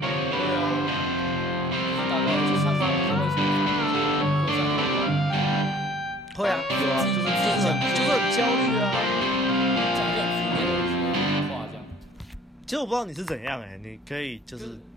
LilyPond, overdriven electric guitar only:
\new Staff \with { instrumentName = "Overdriven electric guitar" } { \clef bass \time 4/4 \key c \major \tempo 4 = 108 <f, c f>8 <g, d g>4 <f, c f>4. <c g c'>4 | <g, d g>8 <g, d>8 <f, c f>8 <g, d>8 <g, d g>8 <d a d'>8 <g, d g>8 <g, d>8 | <d a d'>8 <c g c'>8 <g, d>8 <g, d g>8 r2 | <c g c'>8 <c g>8 <bes, f bes>8 <c g>8 <c g c'>8 <g d' g'>8 <c g c'>8 <c g>8 |
<bes, f bes>8 <c g c'>4 <bes, f bes>4. <f c' f'>4 | <g, d g b d'>8 r2. r8 | }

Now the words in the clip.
会啊，就是大概就是他他他会什么反应之类的，会像我一样吗？就是。会啊，有啊，就是就是很就是很焦虑啊，讲一些很负面的一些话，这样。其实我不知道你是怎样哎、欸，你可以就是